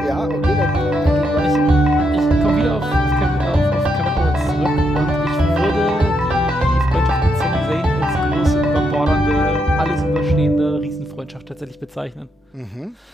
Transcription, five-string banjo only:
0.44 G4
0.75 F#4
0.93 E4
1.07 D4
1.25 D4
1.38 G4
1.69 F#4
2.00 E4
2.18 D4
2.31 E4
2.48 D4
2.61 B3
2.82 B3
2.91 G4
3.22 F#4
3.40 E4
3.54 D4
3.72 D4
3.85 G4
3.96 G4
4.06 G4
4.17 F#4
4.34 E4
4.49 F#4
4.65 A4
4.78 A4
4.96 F#4
5.08 D4
5.39 E4
5.56 G4
5.70 G4
5.88 A4
6.00 A4
6.30 G4
6.49 B4
6.61 C5
6.91 A4
7.09 G4
7.22 A4
7.40 G4
7.53 E4
7.84 A4
8.02 G4
8.15 F#4
8.32 E4
8.45 D4
8.64 D4
8.75 F#4
9.06 G4

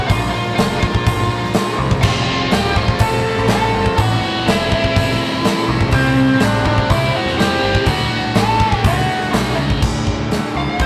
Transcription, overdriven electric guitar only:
2.03 F2 C3 F3 A3 C4 F4
2.28 F3 A3 C4 F4
2.51 F2 C3 F3 A3 C4 F4
2.76 F3 A3 C4 F4
3.50 F3 A3 C4 F4
3.74 F3 A3 C4 F4
3.99 A2 E3 A3 C4 E4 A4
4.22 A3 C4 E4 A4
4.47 A2 E3 A3 C4 E4 A4
4.71 A3 C4 E4 A4
5.44 A3 C4 E4 A4
5.68 A3 C4 E4 A4
5.92 C3 G3 C4 E4 G4 C5
6.15 C4 E4 G4 C5
6.40 C3 G3 C4 E4 G4 C5
6.64 C4 E4 G4 C5
7.38 C4 E4 G4 C5
7.63 C4 E4 G4 C5
7.86 D2 A2 D3 A3 F#4
8.11 D3 A3 F#4
8.35 D2 A2 D3 A3 F#4
8.59 D3 A3 F#4
9.34 A2 D3 A3 F#4
9.58 D3 A3 F#4

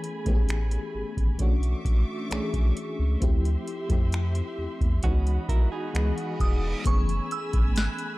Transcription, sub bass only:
0.26 A1
0.95 G#1
1.17 G#1
1.40 B1
1.85 A1
2.31 B1
2.54 B1
2.99 C#2
3.22 D2
3.90 F2
4.58 E2
4.81 E2
5.04 C#2
5.49 B1
5.95 C#2
6.40 E1
6.86 F#1
7.54 G#1

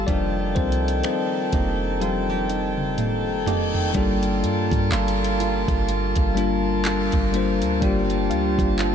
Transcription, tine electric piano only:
Already playing: G3 G5
0.07 G3 A#3 D4 D#4 D5
0.55 C4 C5
1.04 C4 C5
2.00 G3 G4
3.93 G3 A#3 D4 F4
3.97 A4
6.35 G3 A#3 D4 F4
6.39 A#4
7.32 G3 A#3 D4 F4
7.36 C5
7.80 G3 A#3 D4 F4
7.85 G4

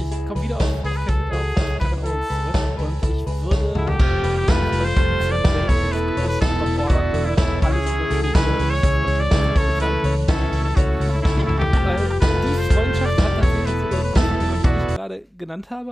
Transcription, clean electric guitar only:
Already playing: E4 G#4
0.11 E4 G#4
0.36 G#4 B4
0.60 G#4 C#5
0.84 G#4 B4
1.32 F#4 A4
1.56 G#4 C#5
1.80 E4 B4
2.05 E4 A4
2.30 G#4 B4
2.54 A4 C#5
2.77 G#4 B4
3.02 E4 A4
3.26 G#4 B4
3.51 A4 C#5
3.75 F#4 A4
3.99 C4 G4
4.24 G4 B4
4.48 F4 A4
4.97 A4 C5
5.46 G4 B4
5.70 E4 A4
5.94 E4 A4
6.17 A4 C#5
6.42 E4 B4
6.90 B4 D5
7.38 G#4 C#5
7.87 E4 G#4
8.10 F#4 A4
8.35 E4 G#4
8.83 G#4 C#5
9.32 G#4 B4
9.56 E4 A4
9.81 E4 A4
10.05 A4 C#5
10.29 E4 B4
10.77 A4 C#5
11.25 E4 A4
11.73 C4 G4
11.97 G4 B4
12.22 F4 A4
12.69 A4 C5
13.18 G4 B4
13.43 E4 A4
13.67 E4 A4
13.93 A4 C#5
14.16 E4 B4
14.65 B4 D5

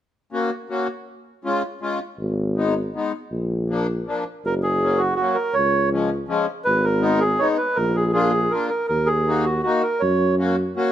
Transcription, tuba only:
2.19 G#1
3.32 A#1
4.45 F#1
5.56 C#2
6.66 G#1
7.77 A#1
8.90 D#2
10.02 F#2

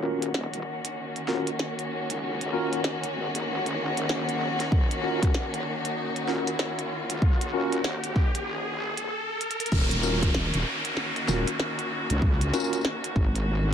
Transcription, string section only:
Already playing: D#3 A#3 C#4 F#4
9.72 D#3 A#3 C#4 F#4

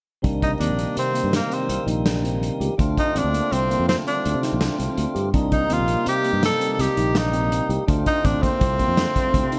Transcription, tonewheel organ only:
0.22 C3 D#3 G3 A#3
2.77 D3 A3 C4 F4
5.32 C3 G3 A#3 D#4
7.87 D3 A3 C4 F4

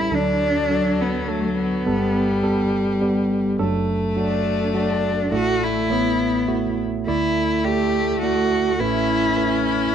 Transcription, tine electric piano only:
Already playing: A1 A2 G3 C#4 A4 B4
0.11 D2 D3 F#3 D4 A4
0.70 F#3 D4 A4
1.28 F#3 D4 A4
1.86 G1 G2 G3 B3 A4
2.43 G3 B3 A4
3.01 G3 B3 G4
3.59 F#1 F#2 F#3 D4 A4
4.16 F#3 D4 F#4
4.74 F#3 D4 F#4
5.32 A1 A2 A3 E4 D5
5.89 A1 A2 A3 E4 C#5
6.48 A3 E4 F#4
7.07 D2 D3 A3 E4 D5
7.65 A3 E4 D5
8.23 A3 E4 D5
8.80 A1 A2 A3 E4 B4
9.37 A3 E4 B4

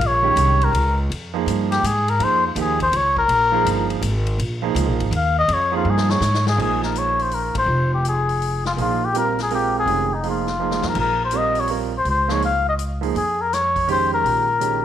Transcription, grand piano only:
0.22 D#3 G#3 C#4 G4
1.34 F3 A#3 D#4 G#4
2.19 F3 A#3 D#4 G#4
2.56 F3 A#3 D#4 G4
3.52 F3 A#3 D#4 G#4
4.62 F3 A#3 D#4 G#4
5.72 F3 A#3 D#4 G#4
6.56 F3 A#3 D#4 G#4
8.77 F3 A#3 D#4 G#4
9.14 G3 C4 F4 A#4
9.50 G#3 C4 F4 A#4
9.86 D#3 G#3 C#4 G4
10.23 F3 A#3 D#4 G#4
10.59 F3 A#3 D#4 G#4
11.32 G3 C4 F4 A#4
11.69 G3 C4 F4 A#4
12.28 F3 A#3 D#4 G#4
13.01 F3 A#3 D#4 G#4
13.87 D#3 G#3 C#4 G4
14.59 D#3 G#3 C#4 G4

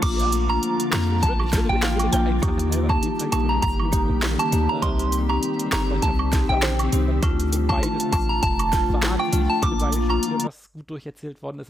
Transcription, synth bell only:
0.03 D6
0.49 A#5
0.92 A#5
1.22 A5
1.69 G5
2.89 A5
3.32 A5
3.49 A#5
3.62 A#5
4.39 A5
4.69 A#5
4.82 C6
5.29 A#5
5.73 A#5
6.02 A5
6.49 G5
7.69 A5
8.12 A5
8.29 A#5
8.43 A5
9.19 G5
9.50 A5
9.63 D6
10.10 A#5

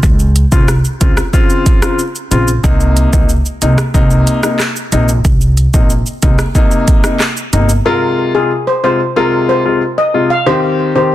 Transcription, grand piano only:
0.52 C#3 C4 F4
1.00 C#3 C4 F4
1.33 C#3 C4 F4
1.82 C#3 C4 F4
2.31 C#3 C4 F4
2.63 C3 A#3 D#4
3.12 C3 A#3 D#4
3.62 C3 A#3 D#4
3.94 C3 A#3 D#4
4.43 C3 A#3 D#4
4.92 C3 A#3 D#4
5.74 C3 A#3 D#4
6.22 C3 A#3 D#4
6.55 C3 A#3 D#4
7.04 C3 A#3 D#4
7.53 C3 A#3 D#4
7.85 C3 G#3 F4
8.34 C3 G#3 F4
8.83 C3 G#3 F4
9.16 C3 G#3 F4
9.65 C3 G#3 F4
10.14 C3 G#3 F4
10.46 D#3 C4 G4
10.95 D#3 C4 G4

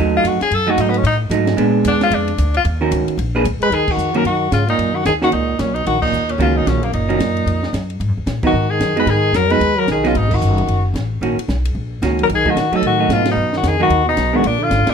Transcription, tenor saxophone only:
0.17 F4
0.27 F#4
0.42 G#4
0.54 A4
0.70 F#4
0.81 D#4
0.89 B3
0.97 C#4
1.07 D#4
1.87 D4
2.03 F4
2.14 D4
2.57 F4
3.63 B4
3.74 G#4
3.91 F#4
4.17 A#4
4.26 F#4
4.53 F4
4.69 D#4
4.95 F#4
5.06 G#4
5.24 F#4
5.33 D#4
5.59 C#4
5.74 D#4
5.87 F#4
6.02 D#4
6.30 C#4
6.42 F4
6.57 D#4
6.68 C#4
6.84 A#3
6.94 D#4
8.46 F#4
8.70 G#4
8.99 B4
9.10 G#4
9.36 A#4
9.52 B4
9.79 A#4
9.91 G#4
10.07 F4
10.17 D#4
10.34 F#4
12.23 A#4
12.35 G#4
12.50 F#4
12.76 A4
12.87 F#4
13.12 F4
13.31 D#4
13.57 F#4
13.68 G#4
13.83 F#4
14.09 D#4
14.36 F#4
14.47 D4
14.63 F4
14.90 D4

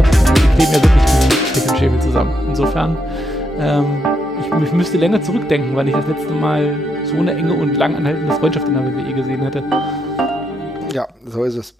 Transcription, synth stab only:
0.27 C4 D#4 G4
1.68 C4 D#4 A4
2.16 A3 D4 G4
2.63 A3 D4 G4
4.05 A3 D4 G4
4.52 A3 D4 G4
5.94 A3 D4 G4
8.30 A3 D4 G4
9.72 C4 D#4 G4
10.19 C4 D#4 G4

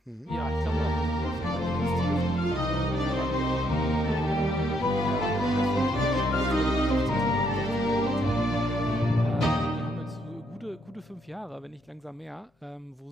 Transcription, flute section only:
0.28 A#5
0.67 A5
0.86 A#5
1.24 C6
1.45 D6
1.62 C6
1.82 A#5
2.01 D6
2.19 C6
2.38 F6
2.57 D#6
2.94 D6
3.13 C6
3.33 C6
3.69 A#5
4.09 A5
4.27 G5
4.82 B5
5.21 A5
5.38 B5
5.76 C6
5.94 D6
6.14 C6
6.32 F6
6.51 D#6
6.90 C6
7.09 A#5
7.47 A5
7.66 A#5
8.06 C6
8.24 D6
9.42 D#6

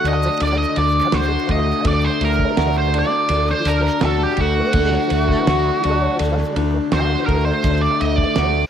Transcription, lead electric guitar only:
0.08 D#5
0.42 D5
0.58 D#5
0.78 D5
1.14 C5
1.51 D#5
1.87 D5
2.04 C5
2.25 A#4
2.78 C5
2.99 D5
3.51 C5
3.67 A#4
4.05 A4
4.23 G4
4.41 F#4
6.93 C5
7.26 A#4
7.45 C5
7.81 D5
8.01 D#5
8.16 D5

